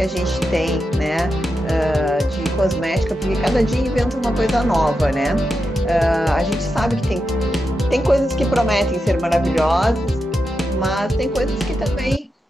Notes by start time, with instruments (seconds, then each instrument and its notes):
Already playing: analog synth pad E3 G3 C4, soft synth lead C5
0.04 closed hi-hat
0.17 detuned saw bass C2, overdriven electric guitar C5, closed hi-hat
0.29 overdriven electric guitar C4, closed hi-hat
0.42 detuned saw bass C2, overdriven electric guitar E4, snare, closed hi-hat
0.55 snare, closed hi-hat
0.68 detuned saw bass C2, overdriven electric guitar C4, soft synth lead A4, closed hi-hat
0.80 overdriven electric guitar E4, closed hi-hat
0.93 detuned saw bass C2, overdriven electric guitar C4, soft synth lead G4, kick, closed hi-hat
1.06 closed hi-hat
1.18 detuned saw bass C2, overdriven electric guitar C5, closed hi-hat
1.31 overdriven electric guitar C4, closed hi-hat
1.44 detuned saw bass C2, overdriven electric guitar E4, soft synth lead A4, snare, closed hi-hat
1.57 snare, closed hi-hat
1.69 detuned saw bass C2, overdriven electric guitar C4, kick, closed hi-hat
1.82 detuned saw bass C2, overdriven electric guitar E4, closed hi-hat
1.94 detuned saw bass C2, overdriven electric guitar C4, soft synth lead G4, kick, closed hi-hat
2.08 closed hi-hat
2.20 detuned saw bass C2, soft synth lead C5, overdriven electric guitar C5, kick, closed hi-hat
2.33 overdriven electric guitar C4, closed hi-hat
2.45 detuned saw bass C2, overdriven electric guitar E4, soft synth lead C5, snare, closed hi-hat
2.58 closed hi-hat
2.71 detuned saw bass C2, overdriven electric guitar C4, kick, closed hi-hat
2.84 overdriven electric guitar E4, closed hi-hat
2.96 detuned saw bass G1, analog synth pad D3 G3 A3, overdriven electric guitar G3, soft synth lead A4, kick, closed hi-hat
3.09 closed hi-hat
3.22 detuned saw bass G1, overdriven electric guitar G4, closed hi-hat
3.35 overdriven electric guitar G3, closed hi-hat
3.47 detuned saw bass G1, overdriven electric guitar B3, snare, closed hi-hat
3.60 closed hi-hat
3.73 detuned saw bass G1, overdriven electric guitar G3, soft synth lead B4, kick, closed hi-hat
3.85 detuned saw bass G1, overdriven electric guitar B3, closed hi-hat
3.98 detuned saw bass G1, overdriven electric guitar G3, soft synth lead C5, kick, closed hi-hat
4.11 closed hi-hat
4.24 detuned saw bass G1, overdriven electric guitar G4, closed hi-hat
4.36 overdriven electric guitar G3, closed hi-hat
4.49 detuned saw bass G1, overdriven electric guitar B3, soft synth lead C5, snare, closed hi-hat
4.62 snare, closed hi-hat
4.74 detuned saw bass G1, overdriven electric guitar G3, closed hi-hat
4.87 overdriven electric guitar B3, closed hi-hat
5.00 detuned saw bass G1, overdriven electric guitar G3, soft synth lead D5, kick, closed hi-hat
5.13 closed hi-hat
5.25 detuned saw bass G1, overdriven electric guitar G4, closed hi-hat
5.38 overdriven electric guitar G3, closed hi-hat
5.50 detuned saw bass G1, overdriven electric guitar B3, soft synth lead B4, snare, closed hi-hat
5.63 snare, closed hi-hat
5.76 detuned saw bass G1, overdriven electric guitar G3, kick, closed hi-hat
5.89 detuned saw bass G1, overdriven electric guitar B3, closed hi-hat
6.01 detuned saw bass G1, overdriven electric guitar G3, soft synth lead A4, kick, closed hi-hat
6.14 closed hi-hat
6.26 detuned saw bass G1, overdriven electric guitar G4, soft synth lead D5, kick, closed hi-hat
6.40 overdriven electric guitar G3, closed hi-hat
6.52 detuned saw bass G1, overdriven electric guitar B3, soft synth lead D5, snare, closed hi-hat
6.65 closed hi-hat
6.78 detuned saw bass G1, overdriven electric guitar G3, kick, closed hi-hat, high tom
6.90 overdriven electric guitar B3, closed hi-hat, mid tom
7.03 detuned saw bass C2, analog synth pad E3 C4, overdriven electric guitar C4, soft synth lead A4, kick, closed hi-hat
7.16 closed hi-hat
7.29 detuned saw bass C2, overdriven electric guitar C5, closed hi-hat
7.41 overdriven electric guitar C4, closed hi-hat
7.54 detuned saw bass C2, overdriven electric guitar E4, snare, closed hi-hat
7.67 closed hi-hat
7.79 detuned saw bass C2, overdriven electric guitar C4, soft synth lead B4, kick, closed hi-hat
7.92 detuned saw bass C2, overdriven electric guitar E4, closed hi-hat
8.04 detuned saw bass C2, overdriven electric guitar C4, soft synth lead C5, kick, closed hi-hat
8.18 closed hi-hat
8.30 detuned saw bass C2, overdriven electric guitar C5, closed hi-hat
8.43 overdriven electric guitar C4, closed hi-hat
8.55 detuned saw bass C2, overdriven electric guitar E4, soft synth lead C5, snare, closed hi-hat
8.69 snare, closed hi-hat
8.81 detuned saw bass C2, overdriven electric guitar C4, closed hi-hat
8.94 overdriven electric guitar E4, closed hi-hat
9.06 detuned saw bass C2, overdriven electric guitar C4, soft synth lead C5, kick, closed hi-hat
9.20 closed hi-hat
9.32 detuned saw bass C2, overdriven electric guitar C5, closed hi-hat
9.45 overdriven electric guitar C4, closed hi-hat
9.57 detuned saw bass C2, overdriven electric guitar E4, soft synth lead A4, snare, closed hi-hat
9.70 snare, closed hi-hat
9.83 detuned saw bass C2, overdriven electric guitar C4, kick, closed hi-hat
9.95 detuned saw bass C2, overdriven electric guitar E4, closed hi-hat
10.07 detuned saw bass C2, overdriven electric guitar C4, soft synth lead G4, kick, closed hi-hat
10.21 closed hi-hat
10.33 detuned saw bass C2, soft synth lead C5, overdriven electric guitar C5, kick, closed hi-hat
10.46 overdriven electric guitar C4, closed hi-hat
10.59 detuned saw bass C2, overdriven electric guitar E4, soft synth lead C5, snare, closed hi-hat
10.72 closed hi-hat
10.84 detuned saw bass C2, overdriven electric guitar C4, kick, closed hi-hat
10.97 overdriven electric guitar E4, closed hi-hat
11.09 detuned saw bass G1, analog synth pad D3 A3, overdriven electric guitar G3, soft synth lead A4, kick, closed hi-hat
11.23 closed hi-hat
11.35 detuned saw bass G1, overdriven electric guitar G4, closed hi-hat
11.48 overdriven electric guitar G3, closed hi-hat
11.61 detuned saw bass G1, overdriven electric guitar B3, snare, closed hi-hat
11.73 closed hi-hat
11.86 detuned saw bass G1, overdriven electric guitar G3, soft synth lead B4, kick, closed hi-hat
11.99 detuned saw bass G1, overdriven electric guitar B3, closed hi-hat
12.11 detuned saw bass G1, overdriven electric guitar G3, soft synth lead C5, kick, closed hi-hat